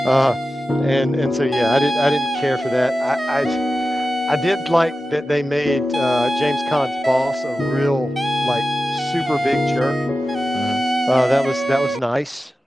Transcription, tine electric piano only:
Already playing: C#3 B3 D#4 F4 G#4 A#4
0.69 C#3 B3 D#4 F4 G#4 A#4
1.23 B3 E4 F#4 G#4 C#5
3.44 B3 D#4 F#4 A#4 C#5
5.65 B3 E4 F#4 G#4 C#5
7.59 C#3 B3 D#4 F4 G#4 A#4
9.52 C#3 B3 D#4 F4 G#4 A#4
10.06 B3 E4 F#4 G#4 C#5

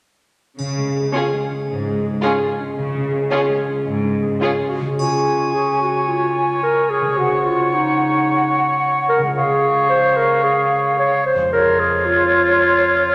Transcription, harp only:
0.59 C#3
0.78 G#3
0.96 G#4
1.15 F4
1.33 G#3
1.51 C#4
1.70 G#3
1.87 C#4
2.06 G#4
2.24 F4
2.42 G#3
2.60 C#4
2.78 C#3
2.95 G#3
3.13 G#4
3.31 F4
3.49 G#3
3.68 C#4
3.86 G#3
4.04 C#4
4.22 G#4
4.42 F4
4.60 G#3
4.80 C#3 C#4
4.85 G#3
4.90 F4
4.94 G#4
7.01 C#3
7.05 G#3
7.10 F#4
7.14 C5
9.18 C#3
9.22 G#3
9.27 F4
9.32 C#5
11.34 F2
11.38 G#3
11.43 F4
11.47 C#5

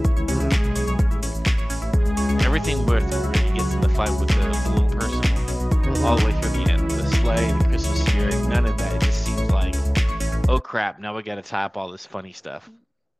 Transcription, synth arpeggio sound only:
0.05 C#5
0.17 C#5
0.28 C#4
0.40 E4
0.52 C#4
0.76 C#5
0.87 C#5
0.99 C#4
1.11 E4
1.23 C#4
1.46 C#5
1.58 C#5
1.70 C#4
1.82 E4
1.94 C#4
2.17 C#5
2.29 C#5
2.41 C#4
2.53 E4
2.64 C#4
2.88 C#5
3.00 C#5
3.12 C#4
3.24 E4
3.35 C#4
3.59 C#5
3.71 C#5
3.83 C#4
3.94 E4
4.06 C#4
4.30 C#5
4.42 C#5
4.53 C#4
4.65 E4
4.77 C#4
5.00 C#5
5.12 C#5
5.24 C#4
5.36 D#4
5.48 C#4
5.72 C#5
5.83 C#5
5.95 D#4
6.07 B3
6.19 G#4
6.42 C#4
6.54 C#4
6.66 C#4
6.78 C#4
6.90 C#4
7.13 C#5
7.25 C#5
7.37 C#4
7.49 C#4
7.60 C#4
7.84 C#5
7.96 C#5
8.08 C#4
8.20 C#4
8.31 C#4
8.55 C#5
8.67 C#5
8.79 C#4
8.91 C#4
9.02 C#4
9.26 C#5
9.38 C#5
9.50 C#4
9.61 C#4
9.73 C#4
9.97 C#5
10.09 C#5
10.20 C#4
10.32 C#4

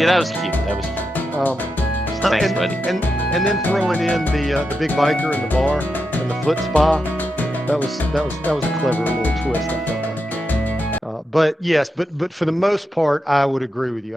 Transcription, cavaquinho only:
0.06 B4 A5
0.20 muted cavaquinho stroke
0.34 B4 A5
0.69 B4 A5
0.82 B4 C#5 A5
0.96 B4 A5
1.14 E4 G#4 B4 E5
1.31 G#4 B4 E5
1.44 muted cavaquinho stroke
1.58 G#4 B4 E5
1.76 E4 G#4 B4 E5
2.06 E4 G#4 B4 E5
2.20 G#4 B4 E5
2.38 E4 A4 B4 E5
2.55 A4 B4 E5
2.69 muted cavaquinho stroke
2.83 A4 B4 E5
3.18 A4 B4 E5
3.32 E4 A4 B4 E5
3.45 A4 B4 E5
3.64 E4 A4 C#5 F#5
3.80 A4 C#5 F#5
3.94 muted cavaquinho stroke
4.08 A4 C#5 F#5
4.25 E4 A4 C#5 F#5
4.55 E4 A4 C#5 F#5
4.70 A4 C#5 F#5
4.88 E4 G#4 C#5 E5
5.04 G#4 C#5 E5
5.17 muted cavaquinho stroke
5.31 G#4 C#5 E5
5.66 G#4 C#5 E5
5.80 E4 G#4 C#5 E5
5.94 G#4 C#5 E5
6.12 D#4 B4 C#5 D#5
6.29 B4 C#5 D#5
6.42 muted cavaquinho stroke
6.56 B4 C#5 D#5
6.75 D#4 B4 C#5 D#5
7.04 D#4 B4 C#5 D#5
7.18 B4 C#5 D#5
7.37 D#4 B4 C#5 D#5
7.53 B4 C#5 D#5
7.67 muted cavaquinho stroke
7.81 B4 C#5 D#5
8.16 B4 C#5 D#5
8.30 D#4 B4 C#5 D#5
8.44 B4 C#5 D#5
8.62 E4 G#4 B4 D#5
8.79 G#4 B4 D#5
8.93 muted cavaquinho stroke
9.06 G#4 B4 D#5
9.24 E4 G#4 B4 D#5
9.54 E4 G#4 B4 D#5
9.68 G#4 B4 D#5
9.86 E4 A4 C#5 E5
10.03 A4 C#5 E5
10.17 muted cavaquinho stroke
10.31 A4 C#5 E5
10.66 A4 C#5 E5
10.78 E4 A4 C#5 E5
10.92 A4 C#5 E5

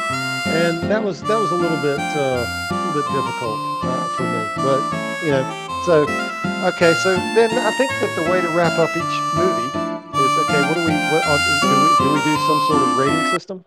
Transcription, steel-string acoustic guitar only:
0.10 C3
0.45 G3 A3 C4 F4
0.82 G3 A3 C4 F4
1.22 D3
1.59 F3 A3 D4 F4
1.96 F3 A3 D4 F4
2.32 F2
2.70 F3 G3 C4 F4
3.09 F3 G3 C4 F4
3.46 D3
3.82 F3 A3 C4 D4
4.19 F3 A3 C4 D4
4.56 E3 A3 D4 E4
4.92 E3 A3 C#4 E4
5.30 E3 A3 C#4 E4
5.69 F2
6.07 G3 A3 C4 F4
6.44 G3 A3 C4 F4
6.80 A#2
7.15 A3 A#3 D4 F4
7.51 A3 A#3 D4 F4
7.90 A2
8.25 E3 A3 C#4 E4
8.63 E3 A3 C#4 E4
9.00 D3
9.36 F3 A3 D4 E4
9.73 F3 A3 D4 E4
10.13 D3
10.49 F3 A3 D4 F4
10.87 F3 A3 D4 F4
11.26 F2
11.62 G3 C4 F4 G4
11.99 G3 C4 F4 G4
12.36 D3
12.72 C4 D4 F4 A4
13.08 C4 D4 F4 A4

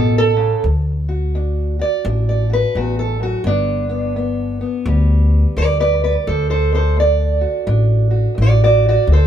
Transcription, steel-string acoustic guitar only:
Already playing: B2 C#4 A4
0.18 A4
0.36 C#3
0.64 D2
1.09 F#4
1.35 D2 D4
1.79 F#4 D5
2.05 D2 D4
2.29 D5
2.50 F#4 B4
2.76 E2 F#4
2.99 A4
3.20 F#2 F#4
3.46 D2 D3 B3 D4
3.89 B3
4.16 D2 B3
4.61 B3
4.87 D2 G3
5.57 B4 D5
5.80 B4 D5
6.04 B4 D5
6.27 D2 A4 C5
6.50 A4 C5
6.73 D4 A4 C5
6.97 D2 D5
7.41 F#4
7.67 D2 D4
8.11 F#4
8.35 D2
8.41 F#4 D5
8.64 F#4 D5
8.89 F#4 D5
9.06 D2
9.12 A4 C5

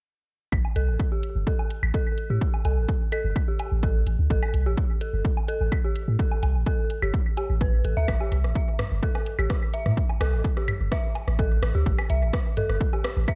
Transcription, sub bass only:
0.52 A1
0.76 C2
0.88 A1
1.35 G1
1.83 A1
2.30 A2
2.65 C2
2.77 A1
3.24 G1
3.72 A1
4.07 A1
4.19 D2
4.30 A1
4.54 C2
4.66 A1
5.13 G1
5.61 A1
6.08 A2
6.43 C2
6.55 A1
7.02 G1
7.50 A1
7.85 A1
7.97 D2
8.08 A1
8.32 C2
8.44 A1
8.92 G1
9.39 A1
9.86 A2
10.21 C2
10.33 A1
10.80 G1
11.28 A1
11.62 A1
11.75 D2
11.86 A1
12.10 C2
12.22 A1
12.69 G1
13.17 A1

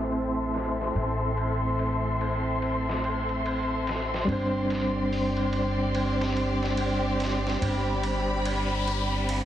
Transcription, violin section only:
Already playing: C4 A4 E5 C6
4.27 C4 G4 D5
7.61 B5

